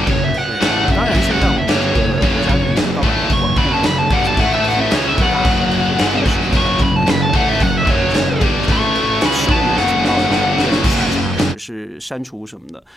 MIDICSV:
0, 0, Header, 1, 5, 480
1, 0, Start_track
1, 0, Key_signature, 3, "minor"
1, 0, Tempo, 538117
1, 70, Time_signature, 4, 2, 24, 8
1, 10307, End_track
2, 0, Start_track
2, 0, Title_t, "Lead electric guitar"
2, 0, Program_c, 0, 29
2, 95, Note_on_c, 0, 73, 108
2, 199, Note_off_c, 0, 73, 0
2, 213, Note_on_c, 0, 76, 104
2, 334, Note_off_c, 0, 76, 0
2, 334, Note_on_c, 0, 78, 96
2, 787, Note_off_c, 0, 78, 0
2, 820, Note_on_c, 0, 76, 94
2, 1038, Note_off_c, 0, 76, 0
2, 1055, Note_on_c, 0, 76, 91
2, 1165, Note_off_c, 0, 76, 0
2, 1165, Note_on_c, 0, 78, 100
2, 1390, Note_off_c, 0, 78, 0
2, 1409, Note_on_c, 0, 76, 93
2, 1515, Note_off_c, 0, 76, 0
2, 1525, Note_on_c, 0, 73, 114
2, 2448, Note_off_c, 0, 73, 0
2, 2974, Note_on_c, 0, 85, 100
2, 3189, Note_off_c, 0, 85, 0
2, 3192, Note_on_c, 0, 83, 94
2, 3307, Note_off_c, 0, 83, 0
2, 3328, Note_on_c, 0, 81, 94
2, 3436, Note_off_c, 0, 81, 0
2, 3436, Note_on_c, 0, 83, 112
2, 3551, Note_off_c, 0, 83, 0
2, 3551, Note_on_c, 0, 81, 90
2, 3666, Note_off_c, 0, 81, 0
2, 3688, Note_on_c, 0, 78, 94
2, 3810, Note_off_c, 0, 78, 0
2, 3810, Note_on_c, 0, 81, 95
2, 3922, Note_off_c, 0, 81, 0
2, 3922, Note_on_c, 0, 78, 98
2, 4039, Note_off_c, 0, 78, 0
2, 4039, Note_on_c, 0, 76, 103
2, 4150, Note_off_c, 0, 76, 0
2, 4179, Note_on_c, 0, 78, 90
2, 4280, Note_off_c, 0, 78, 0
2, 4286, Note_on_c, 0, 76, 99
2, 4415, Note_off_c, 0, 76, 0
2, 4415, Note_on_c, 0, 73, 101
2, 4529, Note_off_c, 0, 73, 0
2, 4529, Note_on_c, 0, 76, 105
2, 4652, Note_off_c, 0, 76, 0
2, 4652, Note_on_c, 0, 78, 115
2, 5572, Note_off_c, 0, 78, 0
2, 5861, Note_on_c, 0, 85, 118
2, 6078, Note_off_c, 0, 85, 0
2, 6089, Note_on_c, 0, 83, 95
2, 6208, Note_off_c, 0, 83, 0
2, 6208, Note_on_c, 0, 81, 93
2, 6329, Note_off_c, 0, 81, 0
2, 6329, Note_on_c, 0, 83, 95
2, 6442, Note_off_c, 0, 83, 0
2, 6442, Note_on_c, 0, 81, 100
2, 6552, Note_off_c, 0, 81, 0
2, 6568, Note_on_c, 0, 78, 108
2, 6682, Note_off_c, 0, 78, 0
2, 6682, Note_on_c, 0, 76, 101
2, 6799, Note_off_c, 0, 76, 0
2, 6799, Note_on_c, 0, 78, 100
2, 6932, Note_off_c, 0, 78, 0
2, 6932, Note_on_c, 0, 76, 97
2, 7037, Note_off_c, 0, 76, 0
2, 7048, Note_on_c, 0, 73, 98
2, 7505, Note_off_c, 0, 73, 0
2, 7781, Note_on_c, 0, 85, 108
2, 8231, Note_off_c, 0, 85, 0
2, 8258, Note_on_c, 0, 83, 101
2, 8477, Note_off_c, 0, 83, 0
2, 8487, Note_on_c, 0, 81, 101
2, 8712, Note_off_c, 0, 81, 0
2, 8724, Note_on_c, 0, 78, 109
2, 8950, Note_off_c, 0, 78, 0
2, 8969, Note_on_c, 0, 78, 105
2, 9426, Note_off_c, 0, 78, 0
2, 10307, End_track
3, 0, Start_track
3, 0, Title_t, "Distorted electric guitar"
3, 0, Program_c, 1, 30
3, 71, Note_on_c, 1, 42, 70
3, 71, Note_on_c, 1, 49, 79
3, 262, Note_off_c, 1, 42, 0
3, 262, Note_off_c, 1, 49, 0
3, 543, Note_on_c, 1, 45, 93
3, 546, Note_on_c, 1, 52, 90
3, 550, Note_on_c, 1, 57, 93
3, 779, Note_off_c, 1, 45, 0
3, 780, Note_off_c, 1, 52, 0
3, 782, Note_off_c, 1, 57, 0
3, 782, Note_on_c, 1, 42, 61
3, 788, Note_on_c, 1, 49, 74
3, 977, Note_off_c, 1, 42, 0
3, 980, Note_off_c, 1, 49, 0
3, 1014, Note_on_c, 1, 42, 98
3, 1021, Note_on_c, 1, 49, 101
3, 1022, Note_on_c, 1, 54, 100
3, 1249, Note_off_c, 1, 42, 0
3, 1253, Note_off_c, 1, 49, 0
3, 1258, Note_off_c, 1, 54, 0
3, 1260, Note_on_c, 1, 42, 61
3, 1263, Note_on_c, 1, 49, 69
3, 1456, Note_off_c, 1, 42, 0
3, 1458, Note_off_c, 1, 49, 0
3, 1497, Note_on_c, 1, 43, 97
3, 1506, Note_on_c, 1, 55, 109
3, 1507, Note_on_c, 1, 50, 96
3, 1735, Note_off_c, 1, 43, 0
3, 1740, Note_off_c, 1, 50, 0
3, 1740, Note_off_c, 1, 55, 0
3, 1743, Note_on_c, 1, 42, 68
3, 1747, Note_on_c, 1, 49, 70
3, 1938, Note_off_c, 1, 42, 0
3, 1940, Note_off_c, 1, 49, 0
3, 1985, Note_on_c, 1, 42, 96
3, 1996, Note_on_c, 1, 49, 107
3, 1996, Note_on_c, 1, 54, 113
3, 2210, Note_off_c, 1, 42, 0
3, 2212, Note_off_c, 1, 49, 0
3, 2220, Note_on_c, 1, 42, 73
3, 2223, Note_on_c, 1, 49, 74
3, 2225, Note_off_c, 1, 54, 0
3, 2416, Note_off_c, 1, 42, 0
3, 2417, Note_off_c, 1, 49, 0
3, 2465, Note_on_c, 1, 42, 62
3, 2467, Note_on_c, 1, 49, 76
3, 2658, Note_off_c, 1, 42, 0
3, 2659, Note_off_c, 1, 49, 0
3, 2705, Note_on_c, 1, 45, 90
3, 2708, Note_on_c, 1, 52, 91
3, 2715, Note_on_c, 1, 57, 109
3, 2939, Note_off_c, 1, 45, 0
3, 2941, Note_off_c, 1, 52, 0
3, 2941, Note_on_c, 1, 42, 72
3, 2942, Note_on_c, 1, 49, 77
3, 2944, Note_off_c, 1, 57, 0
3, 3137, Note_off_c, 1, 42, 0
3, 3137, Note_off_c, 1, 49, 0
3, 3191, Note_on_c, 1, 42, 91
3, 3191, Note_on_c, 1, 49, 99
3, 3202, Note_on_c, 1, 54, 95
3, 3415, Note_off_c, 1, 42, 0
3, 3419, Note_off_c, 1, 49, 0
3, 3426, Note_on_c, 1, 42, 62
3, 3428, Note_off_c, 1, 54, 0
3, 3430, Note_on_c, 1, 49, 69
3, 3619, Note_off_c, 1, 42, 0
3, 3621, Note_off_c, 1, 49, 0
3, 3675, Note_on_c, 1, 43, 100
3, 3679, Note_on_c, 1, 50, 97
3, 3680, Note_on_c, 1, 55, 94
3, 3904, Note_off_c, 1, 43, 0
3, 3904, Note_off_c, 1, 50, 0
3, 3904, Note_on_c, 1, 45, 94
3, 3909, Note_off_c, 1, 55, 0
3, 3909, Note_on_c, 1, 52, 103
3, 3911, Note_on_c, 1, 57, 116
3, 4377, Note_off_c, 1, 45, 0
3, 4380, Note_off_c, 1, 52, 0
3, 4380, Note_on_c, 1, 49, 98
3, 4382, Note_off_c, 1, 57, 0
3, 4383, Note_on_c, 1, 56, 96
3, 4393, Note_on_c, 1, 61, 97
3, 4617, Note_off_c, 1, 49, 0
3, 4618, Note_off_c, 1, 56, 0
3, 4620, Note_on_c, 1, 47, 97
3, 4623, Note_off_c, 1, 61, 0
3, 4630, Note_on_c, 1, 54, 100
3, 4632, Note_on_c, 1, 59, 100
3, 4857, Note_off_c, 1, 47, 0
3, 4859, Note_off_c, 1, 54, 0
3, 4861, Note_on_c, 1, 42, 96
3, 4861, Note_on_c, 1, 49, 105
3, 4863, Note_off_c, 1, 59, 0
3, 4870, Note_on_c, 1, 54, 113
3, 5337, Note_off_c, 1, 42, 0
3, 5337, Note_off_c, 1, 49, 0
3, 5340, Note_on_c, 1, 43, 90
3, 5342, Note_off_c, 1, 54, 0
3, 5346, Note_on_c, 1, 50, 101
3, 5350, Note_on_c, 1, 55, 109
3, 5575, Note_off_c, 1, 43, 0
3, 5579, Note_on_c, 1, 42, 89
3, 5580, Note_off_c, 1, 50, 0
3, 5582, Note_off_c, 1, 55, 0
3, 5585, Note_on_c, 1, 49, 98
3, 5590, Note_on_c, 1, 54, 106
3, 5813, Note_off_c, 1, 42, 0
3, 5817, Note_off_c, 1, 49, 0
3, 5820, Note_off_c, 1, 54, 0
3, 5824, Note_on_c, 1, 42, 89
3, 5828, Note_on_c, 1, 49, 97
3, 5831, Note_on_c, 1, 54, 111
3, 6054, Note_off_c, 1, 42, 0
3, 6055, Note_off_c, 1, 49, 0
3, 6062, Note_off_c, 1, 54, 0
3, 6065, Note_on_c, 1, 42, 77
3, 6066, Note_on_c, 1, 49, 76
3, 6259, Note_off_c, 1, 42, 0
3, 6259, Note_off_c, 1, 49, 0
3, 6300, Note_on_c, 1, 42, 70
3, 6308, Note_on_c, 1, 49, 74
3, 6496, Note_off_c, 1, 42, 0
3, 6500, Note_off_c, 1, 49, 0
3, 6540, Note_on_c, 1, 45, 97
3, 6546, Note_on_c, 1, 52, 104
3, 6554, Note_on_c, 1, 57, 107
3, 6777, Note_off_c, 1, 45, 0
3, 6780, Note_off_c, 1, 52, 0
3, 6784, Note_off_c, 1, 57, 0
3, 6788, Note_on_c, 1, 42, 66
3, 6793, Note_on_c, 1, 49, 81
3, 6980, Note_off_c, 1, 42, 0
3, 6983, Note_off_c, 1, 49, 0
3, 7022, Note_on_c, 1, 42, 101
3, 7025, Note_on_c, 1, 49, 106
3, 7030, Note_on_c, 1, 54, 105
3, 7250, Note_off_c, 1, 42, 0
3, 7255, Note_off_c, 1, 49, 0
3, 7261, Note_on_c, 1, 42, 69
3, 7262, Note_off_c, 1, 54, 0
3, 7266, Note_on_c, 1, 49, 80
3, 7457, Note_off_c, 1, 42, 0
3, 7459, Note_off_c, 1, 49, 0
3, 7504, Note_on_c, 1, 43, 108
3, 7507, Note_on_c, 1, 50, 102
3, 7512, Note_on_c, 1, 55, 109
3, 7739, Note_off_c, 1, 43, 0
3, 7741, Note_off_c, 1, 50, 0
3, 7744, Note_off_c, 1, 55, 0
3, 7744, Note_on_c, 1, 45, 102
3, 7751, Note_on_c, 1, 52, 102
3, 7755, Note_on_c, 1, 57, 108
3, 8220, Note_off_c, 1, 45, 0
3, 8223, Note_off_c, 1, 52, 0
3, 8225, Note_off_c, 1, 57, 0
3, 8227, Note_on_c, 1, 49, 95
3, 8231, Note_on_c, 1, 56, 109
3, 8241, Note_on_c, 1, 61, 116
3, 8461, Note_off_c, 1, 49, 0
3, 8463, Note_off_c, 1, 56, 0
3, 8464, Note_on_c, 1, 47, 90
3, 8468, Note_off_c, 1, 61, 0
3, 8470, Note_on_c, 1, 54, 107
3, 8472, Note_on_c, 1, 59, 102
3, 8700, Note_off_c, 1, 47, 0
3, 8703, Note_off_c, 1, 54, 0
3, 8704, Note_off_c, 1, 59, 0
3, 8714, Note_on_c, 1, 42, 100
3, 8718, Note_on_c, 1, 49, 100
3, 8722, Note_on_c, 1, 54, 120
3, 9185, Note_off_c, 1, 42, 0
3, 9187, Note_off_c, 1, 49, 0
3, 9189, Note_off_c, 1, 54, 0
3, 9192, Note_on_c, 1, 43, 94
3, 9199, Note_on_c, 1, 50, 104
3, 9201, Note_on_c, 1, 55, 102
3, 9424, Note_off_c, 1, 43, 0
3, 9428, Note_off_c, 1, 50, 0
3, 9429, Note_off_c, 1, 55, 0
3, 9437, Note_on_c, 1, 42, 94
3, 9445, Note_on_c, 1, 49, 96
3, 9448, Note_on_c, 1, 54, 102
3, 9658, Note_off_c, 1, 42, 0
3, 9665, Note_off_c, 1, 49, 0
3, 9669, Note_off_c, 1, 54, 0
3, 9669, Note_on_c, 1, 42, 104
3, 9675, Note_on_c, 1, 49, 100
3, 9680, Note_on_c, 1, 54, 125
3, 9903, Note_off_c, 1, 42, 0
3, 9906, Note_off_c, 1, 49, 0
3, 9908, Note_off_c, 1, 54, 0
3, 9918, Note_on_c, 1, 42, 68
3, 9921, Note_on_c, 1, 49, 79
3, 10107, Note_off_c, 1, 42, 0
3, 10108, Note_off_c, 1, 49, 0
3, 10157, Note_on_c, 1, 42, 66
3, 10162, Note_on_c, 1, 49, 72
3, 10307, Note_off_c, 1, 42, 0
3, 10307, Note_off_c, 1, 49, 0
3, 10307, End_track
4, 0, Start_track
4, 0, Title_t, "Picked electric bass"
4, 0, Program_c, 2, 34
4, 67, Note_on_c, 2, 30, 79
4, 291, Note_off_c, 2, 30, 0
4, 547, Note_on_c, 2, 33, 103
4, 771, Note_off_c, 2, 33, 0
4, 783, Note_on_c, 2, 30, 81
4, 1009, Note_off_c, 2, 30, 0
4, 1025, Note_on_c, 2, 30, 89
4, 1250, Note_off_c, 2, 30, 0
4, 1260, Note_on_c, 2, 30, 78
4, 1487, Note_off_c, 2, 30, 0
4, 1513, Note_on_c, 2, 31, 91
4, 1734, Note_off_c, 2, 31, 0
4, 1743, Note_on_c, 2, 30, 84
4, 1968, Note_off_c, 2, 30, 0
4, 1984, Note_on_c, 2, 30, 95
4, 2209, Note_off_c, 2, 30, 0
4, 2223, Note_on_c, 2, 30, 84
4, 2449, Note_off_c, 2, 30, 0
4, 2462, Note_on_c, 2, 30, 78
4, 2688, Note_off_c, 2, 30, 0
4, 2700, Note_on_c, 2, 33, 92
4, 2927, Note_off_c, 2, 33, 0
4, 2942, Note_on_c, 2, 30, 79
4, 3168, Note_off_c, 2, 30, 0
4, 3183, Note_on_c, 2, 30, 97
4, 3408, Note_off_c, 2, 30, 0
4, 3426, Note_on_c, 2, 30, 80
4, 3650, Note_off_c, 2, 30, 0
4, 3664, Note_on_c, 2, 31, 92
4, 3889, Note_off_c, 2, 31, 0
4, 3898, Note_on_c, 2, 33, 95
4, 4349, Note_off_c, 2, 33, 0
4, 4390, Note_on_c, 2, 37, 99
4, 4612, Note_off_c, 2, 37, 0
4, 4620, Note_on_c, 2, 35, 98
4, 4847, Note_off_c, 2, 35, 0
4, 4862, Note_on_c, 2, 30, 94
4, 5311, Note_off_c, 2, 30, 0
4, 5346, Note_on_c, 2, 31, 101
4, 5570, Note_off_c, 2, 31, 0
4, 5583, Note_on_c, 2, 30, 97
4, 5808, Note_off_c, 2, 30, 0
4, 5820, Note_on_c, 2, 30, 107
4, 6047, Note_off_c, 2, 30, 0
4, 6065, Note_on_c, 2, 30, 77
4, 6290, Note_off_c, 2, 30, 0
4, 6305, Note_on_c, 2, 30, 81
4, 6530, Note_off_c, 2, 30, 0
4, 6546, Note_on_c, 2, 33, 93
4, 6771, Note_off_c, 2, 33, 0
4, 6783, Note_on_c, 2, 30, 88
4, 7009, Note_off_c, 2, 30, 0
4, 7021, Note_on_c, 2, 30, 102
4, 7248, Note_off_c, 2, 30, 0
4, 7270, Note_on_c, 2, 30, 82
4, 7493, Note_off_c, 2, 30, 0
4, 7503, Note_on_c, 2, 31, 107
4, 7729, Note_off_c, 2, 31, 0
4, 7744, Note_on_c, 2, 33, 97
4, 8193, Note_off_c, 2, 33, 0
4, 8225, Note_on_c, 2, 37, 100
4, 8451, Note_off_c, 2, 37, 0
4, 8462, Note_on_c, 2, 35, 98
4, 8689, Note_off_c, 2, 35, 0
4, 8708, Note_on_c, 2, 30, 97
4, 9156, Note_off_c, 2, 30, 0
4, 9182, Note_on_c, 2, 31, 97
4, 9409, Note_off_c, 2, 31, 0
4, 9427, Note_on_c, 2, 30, 101
4, 9652, Note_off_c, 2, 30, 0
4, 9674, Note_on_c, 2, 30, 98
4, 9896, Note_off_c, 2, 30, 0
4, 9911, Note_on_c, 2, 30, 84
4, 10135, Note_off_c, 2, 30, 0
4, 10157, Note_on_c, 2, 30, 86
4, 10307, Note_off_c, 2, 30, 0
4, 10307, End_track
5, 0, Start_track
5, 0, Title_t, "Drums"
5, 61, Note_on_c, 9, 49, 86
5, 65, Note_on_c, 9, 36, 90
5, 150, Note_off_c, 9, 49, 0
5, 154, Note_off_c, 9, 36, 0
5, 304, Note_on_c, 9, 49, 68
5, 393, Note_off_c, 9, 49, 0
5, 548, Note_on_c, 9, 49, 91
5, 557, Note_on_c, 9, 38, 115
5, 638, Note_off_c, 9, 49, 0
5, 647, Note_off_c, 9, 38, 0
5, 786, Note_on_c, 9, 36, 90
5, 789, Note_on_c, 9, 49, 63
5, 875, Note_off_c, 9, 36, 0
5, 879, Note_off_c, 9, 49, 0
5, 1024, Note_on_c, 9, 36, 103
5, 1031, Note_on_c, 9, 49, 86
5, 1114, Note_off_c, 9, 36, 0
5, 1120, Note_off_c, 9, 49, 0
5, 1264, Note_on_c, 9, 36, 94
5, 1266, Note_on_c, 9, 49, 65
5, 1353, Note_off_c, 9, 36, 0
5, 1355, Note_off_c, 9, 49, 0
5, 1499, Note_on_c, 9, 49, 83
5, 1508, Note_on_c, 9, 38, 111
5, 1588, Note_off_c, 9, 49, 0
5, 1597, Note_off_c, 9, 38, 0
5, 1743, Note_on_c, 9, 36, 92
5, 1744, Note_on_c, 9, 49, 57
5, 1832, Note_off_c, 9, 36, 0
5, 1833, Note_off_c, 9, 49, 0
5, 1983, Note_on_c, 9, 36, 109
5, 1985, Note_on_c, 9, 49, 75
5, 2072, Note_off_c, 9, 36, 0
5, 2074, Note_off_c, 9, 49, 0
5, 2224, Note_on_c, 9, 36, 94
5, 2230, Note_on_c, 9, 49, 57
5, 2314, Note_off_c, 9, 36, 0
5, 2319, Note_off_c, 9, 49, 0
5, 2465, Note_on_c, 9, 49, 79
5, 2474, Note_on_c, 9, 38, 117
5, 2555, Note_off_c, 9, 49, 0
5, 2563, Note_off_c, 9, 38, 0
5, 2702, Note_on_c, 9, 36, 107
5, 2702, Note_on_c, 9, 49, 60
5, 2791, Note_off_c, 9, 36, 0
5, 2791, Note_off_c, 9, 49, 0
5, 2942, Note_on_c, 9, 49, 82
5, 2943, Note_on_c, 9, 36, 91
5, 3032, Note_off_c, 9, 36, 0
5, 3032, Note_off_c, 9, 49, 0
5, 3176, Note_on_c, 9, 49, 58
5, 3181, Note_on_c, 9, 36, 103
5, 3265, Note_off_c, 9, 49, 0
5, 3270, Note_off_c, 9, 36, 0
5, 3417, Note_on_c, 9, 49, 76
5, 3426, Note_on_c, 9, 38, 109
5, 3506, Note_off_c, 9, 49, 0
5, 3515, Note_off_c, 9, 38, 0
5, 3662, Note_on_c, 9, 36, 106
5, 3663, Note_on_c, 9, 49, 61
5, 3751, Note_off_c, 9, 36, 0
5, 3752, Note_off_c, 9, 49, 0
5, 3898, Note_on_c, 9, 49, 85
5, 3900, Note_on_c, 9, 36, 105
5, 3988, Note_off_c, 9, 49, 0
5, 3990, Note_off_c, 9, 36, 0
5, 4144, Note_on_c, 9, 49, 61
5, 4233, Note_off_c, 9, 49, 0
5, 4378, Note_on_c, 9, 49, 87
5, 4387, Note_on_c, 9, 38, 121
5, 4467, Note_off_c, 9, 49, 0
5, 4476, Note_off_c, 9, 38, 0
5, 4621, Note_on_c, 9, 36, 108
5, 4624, Note_on_c, 9, 49, 66
5, 4710, Note_off_c, 9, 36, 0
5, 4714, Note_off_c, 9, 49, 0
5, 4861, Note_on_c, 9, 36, 115
5, 4861, Note_on_c, 9, 49, 85
5, 4950, Note_off_c, 9, 36, 0
5, 4950, Note_off_c, 9, 49, 0
5, 5096, Note_on_c, 9, 49, 67
5, 5185, Note_off_c, 9, 49, 0
5, 5340, Note_on_c, 9, 49, 85
5, 5348, Note_on_c, 9, 38, 114
5, 5429, Note_off_c, 9, 49, 0
5, 5438, Note_off_c, 9, 38, 0
5, 5582, Note_on_c, 9, 36, 103
5, 5584, Note_on_c, 9, 49, 62
5, 5671, Note_off_c, 9, 36, 0
5, 5673, Note_off_c, 9, 49, 0
5, 5822, Note_on_c, 9, 36, 107
5, 5826, Note_on_c, 9, 49, 85
5, 5911, Note_off_c, 9, 36, 0
5, 5915, Note_off_c, 9, 49, 0
5, 6062, Note_on_c, 9, 36, 89
5, 6066, Note_on_c, 9, 49, 58
5, 6151, Note_off_c, 9, 36, 0
5, 6155, Note_off_c, 9, 49, 0
5, 6305, Note_on_c, 9, 49, 83
5, 6314, Note_on_c, 9, 38, 118
5, 6394, Note_off_c, 9, 49, 0
5, 6403, Note_off_c, 9, 38, 0
5, 6544, Note_on_c, 9, 36, 109
5, 6551, Note_on_c, 9, 49, 56
5, 6633, Note_off_c, 9, 36, 0
5, 6640, Note_off_c, 9, 49, 0
5, 6783, Note_on_c, 9, 36, 91
5, 6788, Note_on_c, 9, 49, 77
5, 6872, Note_off_c, 9, 36, 0
5, 6877, Note_off_c, 9, 49, 0
5, 7022, Note_on_c, 9, 36, 107
5, 7025, Note_on_c, 9, 49, 59
5, 7111, Note_off_c, 9, 36, 0
5, 7114, Note_off_c, 9, 49, 0
5, 7261, Note_on_c, 9, 49, 85
5, 7270, Note_on_c, 9, 38, 107
5, 7351, Note_off_c, 9, 49, 0
5, 7360, Note_off_c, 9, 38, 0
5, 7505, Note_on_c, 9, 36, 108
5, 7510, Note_on_c, 9, 49, 59
5, 7594, Note_off_c, 9, 36, 0
5, 7599, Note_off_c, 9, 49, 0
5, 7745, Note_on_c, 9, 36, 99
5, 7747, Note_on_c, 9, 49, 77
5, 7834, Note_off_c, 9, 36, 0
5, 7837, Note_off_c, 9, 49, 0
5, 7986, Note_on_c, 9, 49, 67
5, 8075, Note_off_c, 9, 49, 0
5, 8216, Note_on_c, 9, 49, 95
5, 8225, Note_on_c, 9, 38, 124
5, 8305, Note_off_c, 9, 49, 0
5, 8314, Note_off_c, 9, 38, 0
5, 8459, Note_on_c, 9, 49, 66
5, 8463, Note_on_c, 9, 36, 109
5, 8548, Note_off_c, 9, 49, 0
5, 8552, Note_off_c, 9, 36, 0
5, 8712, Note_on_c, 9, 38, 65
5, 8801, Note_off_c, 9, 38, 0
5, 8958, Note_on_c, 9, 38, 78
5, 9047, Note_off_c, 9, 38, 0
5, 9076, Note_on_c, 9, 38, 74
5, 9165, Note_off_c, 9, 38, 0
5, 9202, Note_on_c, 9, 38, 91
5, 9292, Note_off_c, 9, 38, 0
5, 9441, Note_on_c, 9, 38, 93
5, 9530, Note_off_c, 9, 38, 0
5, 9563, Note_on_c, 9, 38, 99
5, 9652, Note_off_c, 9, 38, 0
5, 9672, Note_on_c, 9, 36, 110
5, 9676, Note_on_c, 9, 49, 83
5, 9676, Note_on_c, 9, 57, 127
5, 9761, Note_off_c, 9, 36, 0
5, 9765, Note_off_c, 9, 49, 0
5, 9765, Note_off_c, 9, 57, 0
5, 9917, Note_on_c, 9, 49, 66
5, 10006, Note_off_c, 9, 49, 0
5, 10157, Note_on_c, 9, 49, 89
5, 10166, Note_on_c, 9, 38, 114
5, 10246, Note_off_c, 9, 49, 0
5, 10255, Note_off_c, 9, 38, 0
5, 10307, End_track
0, 0, End_of_file